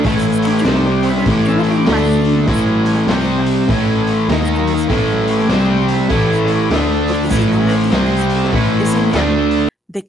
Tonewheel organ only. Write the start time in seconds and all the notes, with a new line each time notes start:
0.04 E3 A3 C#4
0.43 F#4
0.48 G4
0.65 C3 G3 C4 A4
0.86 G4
1.08 E4
1.25 E3 A3 C#4 G4
1.49 A4
1.67 G4
1.86 D3 A3 D4 E4
2.09 D4
2.45 E3 A3 C#4
3.06 C3 G3 C4
3.68 E3 A3 C#4
4.29 D#3 A#3 D#4
4.90 E3 A3 C#4
5.30 F#4
5.34 G4
5.49 C3 G3 C4 A4
5.71 G4
5.92 E4
6.12 E3 A3 C#4 G4
6.35 A4
6.55 G4
6.70 D3 A3 D4 E4
6.94 D4
7.30 E3 A3 C#4
7.68 B4 C5
7.93 C3 G3 C4
8.35 A4
8.53 E3 A3 C#4 B4
8.57 C5
9.13 D3 A3 D4
9.37 A4